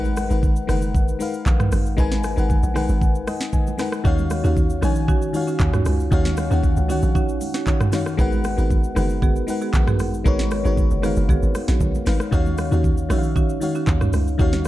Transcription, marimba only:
4.05 4.18 C#4 loud
4.05 4.18 D#4 medium
4.05 4.18 F#4 loud
4.44 4.56 C#4 medium
4.44 4.56 D#4 medium
4.44 4.56 F#4 medium
4.82 4.95 C#4 medium
4.82 4.95 D#4 medium
4.82 4.96 F#4 medium
5.08 5.44 C#4 loud
5.08 5.45 D#4 medium
5.08 5.45 F#4 loud
5.47 5.59 C#4 medium
5.47 5.60 D#4 medium
5.47 5.60 F#4 medium
5.73 5.85 C#4 medium
5.73 5.85 D#4 medium
5.73 5.86 F#4 medium
6.11 6.25 C#4 medium
6.11 6.25 D#4 medium
6.11 6.25 F#4 loud
6.51 6.63 C#4 medium
6.51 6.63 D#4 medium
6.51 6.63 F#4 medium
6.89 7.02 C#4 medium
6.89 7.02 D#4 medium
6.89 7.02 F#4 medium
7.15 7.51 C#4 loud
7.15 7.51 D#4 medium
7.15 7.52 F#4 loud
7.54 7.66 C#4 medium
7.54 7.67 D#4 medium
7.54 7.67 F#4 medium
8.19 8.31 B3 medium
8.19 8.32 F#4 medium
8.19 8.32 G#4 loud
8.58 8.70 B3 medium
8.58 8.70 F#4 medium
8.58 8.70 G#4 medium
8.96 9.09 B3 medium
8.96 9.09 F#4 medium
8.96 9.09 G#4 medium
9.22 9.58 B3 loud
9.22 9.58 F#4 medium
9.22 9.59 G#4 loud
9.61 9.73 B3 medium
9.61 9.73 F#4 medium
9.61 9.74 G#4 medium
9.87 9.99 B3 medium
9.87 9.99 F#4 medium
9.87 9.99 G#4 medium
10.25 10.38 B3 medium
10.25 10.39 F#4 medium
10.25 10.39 G#4 loud
10.65 10.77 B3 medium
10.65 10.77 F#4 medium
10.65 10.77 G#4 medium
11.03 11.16 B3 medium
11.03 11.16 F#4 medium
11.03 11.16 G#4 medium
11.29 11.65 B3 loud
11.29 11.65 F#4 medium
11.29 11.65 G#4 loud
11.68 11.80 B3 medium
11.68 11.80 F#4 medium
11.68 11.80 G#4 medium
12.32 12.45 C#4 medium
12.32 12.45 D#4 medium
12.32 12.46 F#4 loud
12.72 12.84 C#4 medium
12.72 12.84 D#4 medium
12.72 12.84 F#4 medium
13.10 13.23 C#4 medium
13.10 13.23 D#4 medium
13.10 13.23 F#4 medium
13.36 13.72 C#4 loud
13.36 13.72 D#4 medium
13.36 13.72 F#4 loud
13.75 13.87 C#4 medium
13.75 13.87 D#4 medium
13.75 13.87 F#4 medium
14.01 14.13 C#4 medium
14.01 14.13 D#4 medium
14.01 14.13 F#4 medium
14.39 14.52 C#4 medium
14.39 14.52 D#4 medium
14.39 14.53 F#4 loud

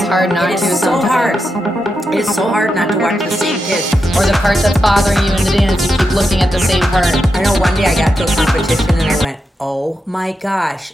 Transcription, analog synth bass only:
4.03 4.10 F1 medium
4.13 4.20 F1 loud
4.24 4.30 F1 loud
4.44 4.51 F1 medium
4.55 4.61 F1 loud
4.65 4.72 F1 loud
4.86 4.92 F1 medium
4.96 5.03 F1 loud
5.07 5.13 F1 medium
5.27 5.34 F1 medium
5.38 5.44 G1 loud
5.48 5.54 F1 medium
5.69 5.75 F1 medium
5.79 5.85 F1 loud
5.89 5.96 F1 medium
6.10 6.17 F1 medium
6.20 6.27 F1 loud
6.31 6.37 F1 loud
6.51 6.58 F1 medium
6.62 6.68 F1 loud
6.72 6.79 F1 medium
6.93 6.99 F1 medium
7.03 7.10 G1 loud
7.13 7.20 F1 medium
7.34 7.41 G#1 medium
7.44 7.51 G#1 loud
7.55 7.61 G#1 medium
7.76 7.82 G#1 medium
7.86 7.92 G#1 loud
7.96 8.03 G#1 loud
8.17 8.23 G#1 medium
8.27 8.34 G#1 loud
8.38 8.44 G#1 medium
8.58 8.65 G#1 medium
8.69 8.75 A#1 medium
8.79 8.85 G#1 medium
9.00 9.06 G#1 medium
9.10 9.16 G#1 loud
9.20 9.25 G#1 medium

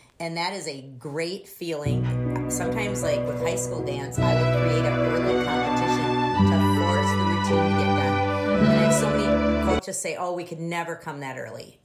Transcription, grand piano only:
1.86 4.13 B1 soft
2.25 2.87 D4 soft
2.64 3.24 B4 soft
3.02 3.63 D5 soft
3.40 4.02 B4 soft
3.79 4.17 F#4 soft
4.17 6.35 B1 soft
5.28 6.35 F#4 soft
5.28 6.35 B4 soft
6.39 8.56 G2 soft
7.50 8.56 G4 soft
7.50 8.56 B4 soft
8.61 9.79 D2 soft
9.70 9.79 F#4 soft
9.70 9.79 A4 soft

